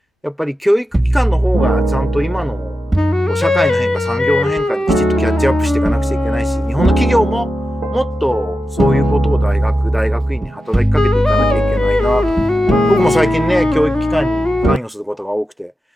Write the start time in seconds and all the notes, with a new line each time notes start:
0.94 B1
1.54 G#3 B3
1.59 C#4 D#4
1.65 A#4
2.92 F#2
2.96 D#4
3.12 F#4
3.27 A#4
3.42 C#5
3.70 B4
3.95 A#4
4.19 B4
4.43 G#4
4.56 muted upright bass stroke
4.68 G4
4.87 D#2 F#3 A3 C#4 D#4 A4
4.94 F#4
5.18 E4
5.37 D#4
5.66 D4
5.86 C#2
5.92 C#4
6.78 F#3 A3
6.83 D2 C4 D4
6.89 G#4
7.82 C5
8.31 A4
8.77 C#2 E3 G#3 B3 C#4
8.82 G#4
10.42 muted upright bass stroke
10.73 G#1
10.96 G#4
11.13 B4
11.25 D#5
11.36 B3 C#4 D#4 G#4
11.51 C#5
11.77 B4
12.00 G#4
12.23 E4
12.37 G#1
12.49 F#4
12.67 A#1 E3 G#3 A#3
12.71 C#4 G#4
12.98 F#4
13.22 E4
13.49 D#4
13.72 C#4
13.95 D#4
14.20 E4
14.46 F#4
14.63 D#2 G3 B3 C#4 D#4 A#4
14.68 G4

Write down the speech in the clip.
やっぱり教育機関の方がちゃんと今のこう社会の変化、産業の変化にきちっとキャッチアップしていかなくちゃいけないし、日本の企業ももっとそういうことを大学、大学院に働きかけていかなきゃいけないなと。僕も最近ね、教育機関に関与することが多くて、